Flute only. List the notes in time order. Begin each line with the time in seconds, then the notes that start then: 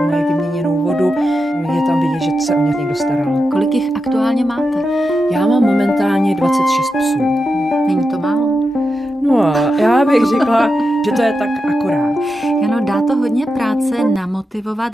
Already playing: C5
0.09 D5
0.87 D#5
1.22 G5
1.26 F5
1.65 A#5
2.14 G#5
2.20 G5
2.46 F5
4.57 D5
4.83 D#5
5.63 F5
6.02 G5
6.41 C6
6.93 G#5
7.18 G5
10.06 D6
10.58 A#5
11.13 G#5
11.90 G5
14.00 C5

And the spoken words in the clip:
mají vyměněnou vodu, je tam vidět, že se o ně někdo staral. Kolik jich aktuálně máte? Já mám momentálně 26 psů. Není to málo? No, já bych řekla, že to je tak akorát. Jano, dá to hodně práce namotivovat